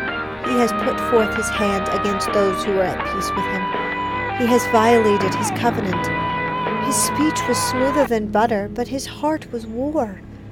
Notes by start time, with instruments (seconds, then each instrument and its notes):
0.07 fingered electric bass D#2, clean electric guitar D#3 G3 A#3 D#4 G4, lead electric guitar F5, kick, closed hi-hat
0.44 fingered electric bass D#2, distorted electric guitar D#3 A#3 D#4, lead electric guitar D#5, closed hi-hat
0.63 kick
0.81 fingered electric bass D#2, clean electric guitar D#3 G3 A#3 D#4 G4, snare, closed hi-hat
1.17 distorted electric guitar D#3, clean electric guitar G3 A#3 D#4 G4, lead electric guitar F5, closed hi-hat
1.36 muted clean electric guitar stroke, kick
1.54 fingered electric bass D#2, distorted electric guitar D#3 A#3 D#4, lead electric guitar D#5, closed hi-hat
1.72 clean electric guitar A#3 D#4 G4
1.90 fingered electric bass D#2, distorted electric guitar D#3, clean electric guitar G3 A#3 D#4 G4, closed hi-hat
2.09 muted clean electric guitar stroke
2.26 fingered electric bass D#2, clean electric guitar D#3 G3 A#3 D#4 G4, lead electric guitar D5, snare, closed hi-hat
2.63 fingered electric bass D#2, distorted electric guitar D#3, clean electric guitar G3 A#3 D#4 G4, closed hi-hat
2.81 clean electric guitar A#3 D#4 G4
2.99 fingered electric bass G1, clean electric guitar G2 D3 G3 B3 D4 G4, lead electric guitar D5, kick, closed hi-hat
3.37 fingered electric bass G1, distorted electric guitar G2 D3 G3, lead electric guitar B4, closed hi-hat
3.55 kick
3.72 fingered electric bass G1, clean electric guitar G2 D3 G3 B3 D4 G4, lead electric guitar B4, snare, closed hi-hat
3.92 kick
4.09 distorted electric guitar G2 D3, clean electric guitar G3 B3 D4 G4, closed hi-hat
4.28 lead electric guitar G4, muted clean electric guitar stroke
4.47 fingered electric bass G1, distorted electric guitar G2 D3 G3, lead electric guitar B4, closed hi-hat
4.64 clean electric guitar G3 B3 D4 G4
4.83 fingered electric bass G1, distorted electric guitar G2 D3, clean electric guitar G3 B3 D4 G4, closed hi-hat
5.19 fingered electric bass G1, clean electric guitar G2 D3 G3 B3 D4 G4, snare, closed hi-hat
5.56 fingered electric bass G1, distorted electric guitar G2 D3, clean electric guitar G3 B3 D4 G4, closed hi-hat
5.74 clean electric guitar G3 B3 D4 G4
5.92 fingered electric bass G#1, clean electric guitar G#2 D#3 G#3 B3 D#4 G#4, lead electric guitar B4, kick, closed hi-hat
6.30 fingered electric bass G#1, distorted electric guitar G#2 D#3 G#3, closed hi-hat
6.48 kick
6.65 fingered electric bass G#1, clean electric guitar G#2 D#3 G#3 B3 D#4 G#4, snare, closed hi-hat
7.02 distorted electric guitar G#2 D#3, clean electric guitar G#3 B3 D#4 G#4, closed hi-hat
7.21 muted clean electric guitar stroke, kick
7.38 fingered electric bass G#1, distorted electric guitar G#2 D#3 G#3, closed hi-hat
7.57 clean electric guitar G#3 B3 D#4 G#4
7.74 fingered electric bass G#1, distorted electric guitar G#2 D#3, clean electric guitar G#3 B3 D#4 G#4, closed hi-hat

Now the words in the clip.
He has put forth his hand against those who are at peace with him he has violated his covenant. His speech was smoother than butter, but his heart was war.